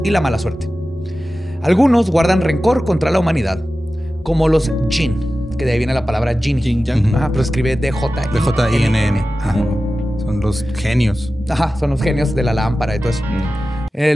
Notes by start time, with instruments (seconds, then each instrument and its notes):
Already playing: analog synth bass D#2, tine electric piano D#3 A#3 F4 F#4 G#4 C#5
0.60 analog synth bass F2
2.19 analog synth bass D#2, tine electric piano D#3 A#3 F4 F#4
2.24 tine electric piano G#4 C5
2.31 tine electric piano C#5
4.27 analog synth bass G#1
4.63 tine electric piano B2 A3 D4
4.67 analog synth bass B1, tine electric piano E4 C#5
5.50 analog synth bass C#2
7.07 tine electric piano B2 D3 A3
7.12 analog synth bass B1, tine electric piano E4 B4
7.93 clean electric guitar C#4 A4
8.13 clean electric guitar D4 B4
8.35 clean electric guitar E4 C#5
8.54 clean electric guitar F#4 D5
8.75 clean electric guitar D4 B4
8.94 clean electric guitar C#4 A4
9.17 analog synth bass G#1
9.53 tine electric piano A#2 G#3 C#4
9.58 analog synth bass A#1, tine electric piano D#4 C5
10.39 analog synth bass C2
11.98 tine electric piano A#2 C#3 G#3
12.02 analog synth bass A#1, tine electric piano D#4 A#4
13.02 clean electric guitar D#4 C5
13.23 clean electric guitar C#4 A#4
13.44 clean electric guitar C4 G#4